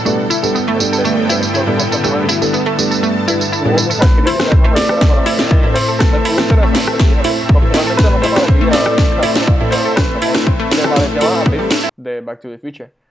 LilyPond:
<<
  \new Staff \with { instrumentName = "Grand piano" } { \time 4/4 \key a \minor \tempo 4 = 121 r1 | r1 | b'8 c''4 d''2 c''8 | a'2 r2 |
b'8 c''4 d''2 c''8 | b'2 r2 | }
  \new Staff \with { instrumentName = "Synth pluck" } { \time 4/4 \key a \minor a16 r16 e'16 r16 b16 a16 r16 a'16 a16 r16 e'16 r16 e'16 a,16 e'16 a'16 | a16 r16 e'16 r16 b16 a16 r16 a'16 a16 r16 e'16 r16 e'16 a,16 e'16 a'16 | a16 r16 e'16 r16 c'16 a16 r16 a'16 a16 r16 e'16 r16 e'16 a,16 e'16 a'16 | a16 r16 e'16 r16 c'16 a16 r16 a'16 a16 r16 e'16 r16 e'16 a,16 e'16 a'16 |
a16 r16 e'16 r16 c'16 a16 r16 a'16 a16 r16 e'16 r16 e'16 a,16 e'16 a'16 | a16 r16 e'16 r16 c'16 a16 r16 a'16 a16 r16 a'16 r16 b16 g16 r16 e'16 | }
  \new Staff \with { instrumentName = "Felt piano" } { \time 4/4 \key a \minor <g b d' a'>16 r8 <g b d' a'>16 r8 <g b d' a'>4 <g b d' b'>16 r8 <g b d' a'>16 r8 | <g b d' a'>16 r8 <g b d' a'>16 r8 <g b d' a'>4 <g b d' b'>16 r8 <g b d' a'>16 r8 | <a c' e' b'>16 r8 <a c' e' b'>16 r8 <a c' e' b'>4 <a c' e' c''>16 r8 <a c' e' b'>16 r8 | <a c' e' b'>16 r8 <a c' e' b'>16 r8 <a c' e' b'>4 <a c' e' c''>16 r8 <a c' e' b'>16 r8 |
<a c' e' b'>16 r8 <a c' e' b'>16 r8 <a c' e' b'>4 <a c' e' c''>16 r8 <a c' e' b'>16 r8 | <a c' e' b'>16 r8 <a c' e' b'>16 r8 <a c' e' b'>4 <a c' e' a'>16 r8 <a c' e' a'>16 r8 | }
  \new Staff \with { instrumentName = "Supersaw synth" } { \time 4/4 \key a \minor << { g''1 | a''1 | e''1~ | e''1~ |
e''1~ | e''1 | } \\ { <g, d b a'>1~ | <g, d b a'>1 | <a, a c' a'>1~ | <a, a c' a'>1~ |
<a, a c' a'>1~ | <a, a c' a'>1 | } >> }
  \new DrumStaff \with { instrumentName = "Drums" } \drummode { \time 4/4 tamb8 tamb16 tamb16 tamb8 tamb16 tamb16 tamb8 tamb16 tamb16 tamb8 tamb16 tamb16 | tamb8 tamb16 tamb16 tamb8 tamb16 tamb16 tamb8 tamb16 tamb16 tamb8 tamb16 tamb16 | <bd sn>8 hho16 <ss sn>16 bd8 <hho sn>16 ss16 <bd sn>8 hho16 sn16 bd8 hho8 | <bd ss sn>8 hho16 <ss sn>16 bd8 <hho sn>16 ss16 <bd sn>8 hho8 bd8 <hho sn>8 |
<bd sn>8 hho16 <ss sn>16 bd8 <hho sn>16 ss16 <bd sn>8 hho16 sn16 bd8 hho8 | <bd ss sn>8 hho16 <ss sn>16 bd8 <hho sn>16 ss16 <bd sn>8 hho8 bd8 <hho sn>8 | }
>>